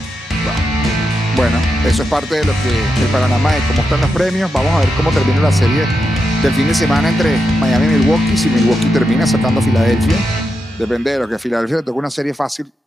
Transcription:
0.03 crash
0.30 A1 A2 E3 A3, kick, crash
0.56 D2 D3 A3 D4, kick, crash
0.83 A1 A2 E3 A3, snare, crash
1.10 crash
1.36 E2 E3 B3 E4, kick, crash
1.62 D2 D3 A3 D4, kick, crash
1.90 muted distorted electric guitar stroke, muted picked electric bass stroke, kick, crash
2.04 snare
2.16 crash
2.42 G1 G2 D3 G3, kick, crash
2.69 C2 C3 G3 C4, kick, crash
2.96 G1 G2 D3 G3, snare, crash
3.22 crash
3.49 D2 D3 A3 D4, kick, crash
3.76 C2 C3 G3 C4, kick, crash
4.03 muted picked electric bass stroke, muted distorted electric guitar stroke, kick, crash
4.17 snare
4.29 crash
4.56 G1 G2 D3 G3, kick, crash
4.82 C2 C3 G3 C4, kick, crash
5.09 G1 G2 D3 G3, snare
5.37 high tom
5.50 high tom
5.62 A1 A2 E3 A3, mid tom
5.90 floor tom
6.03 floor tom
6.14 A1 A2 E3 A3, kick, crash
6.43 kick, crash
6.57 crash
6.70 kick, crash
6.83 crash
6.96 kick, crash
7.10 crash
7.23 kick, crash
7.36 crash
7.49 kick, crash
7.63 crash
7.76 kick, crash
7.89 crash
8.02 kick, crash
8.16 crash
8.29 kick, crash
8.43 crash
8.56 snare
8.70 snare
8.82 high tom
8.96 high tom
9.09 high tom
9.22 mid tom
9.35 mid tom
9.49 mid tom
9.63 mid tom
9.76 mid tom
9.90 floor tom
10.03 floor tom
10.09 A1 A2 E3, kick, snare, crash
10.13 A3

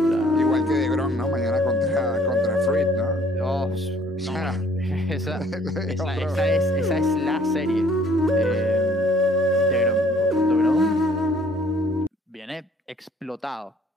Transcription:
Already playing: F#2 E4
0.13 E4
0.21 D#4
1.23 C#5
6.35 C#5
6.90 D#4
7.66 E4
7.89 F#4
8.04 E4
8.18 D#4
8.28 C#5
8.43 B4
8.54 C#5
10.32 D#4
11.96 F#2

